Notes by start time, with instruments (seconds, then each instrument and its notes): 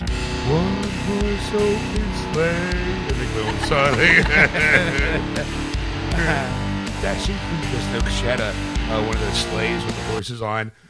0.07 fingered electric bass B0, overdriven electric guitar B1 F#2 B2, kick, crash
0.45 fingered electric bass B0
0.83 fingered electric bass B0, overdriven electric guitar B1 F#2 B2, snare, open hi-hat
1.21 fingered electric bass B0, overdriven electric guitar B1 F#2 B2, kick
1.58 fingered electric bass B0, overdriven electric guitar B1 F#2 B2, open hi-hat
1.96 fingered electric bass B0, kick
2.33 fingered electric bass B0, overdriven electric guitar B1 F#2 B2, snare, open hi-hat
2.71 fingered electric bass E1, overdriven electric guitar B1 F#2 B2, kick
3.08 fingered electric bass D1, overdriven electric guitar D2 A2 D3, kick, open hi-hat
3.47 fingered electric bass D1
3.84 fingered electric bass D1, overdriven electric guitar D2 A2 D3, snare, open hi-hat
4.22 fingered electric bass D1, overdriven electric guitar D2 A2 D3, kick
4.60 fingered electric bass D1, overdriven electric guitar D2 A2 D3, open hi-hat
4.98 fingered electric bass D1, kick, snare
5.35 fingered electric bass D1, overdriven electric guitar D2 A2 D3, snare, open hi-hat
5.72 fingered electric bass F#1, overdriven electric guitar D2 A2 D3, kick
6.11 fingered electric bass G1, overdriven electric guitar G2 D3 G3, kick, open hi-hat
6.49 fingered electric bass G1
6.86 fingered electric bass G1, overdriven electric guitar G2 D3 G3, snare, open hi-hat
7.24 fingered electric bass G1, overdriven electric guitar G2 D3 G3, kick
7.62 fingered electric bass G1, overdriven electric guitar G2 D3 G3, open hi-hat
8.00 fingered electric bass G1, kick
8.37 fingered electric bass G1, overdriven electric guitar G2 D3 G3, snare, open hi-hat
8.75 fingered electric bass D2, overdriven electric guitar G2 D3 G3, kick
9.13 fingered electric bass A#1, overdriven electric guitar A#2 F3 A#3, kick, open hi-hat
9.51 fingered electric bass A#1
9.88 fingered electric bass A#1, overdriven electric guitar A#2 F3 A#3, snare, open hi-hat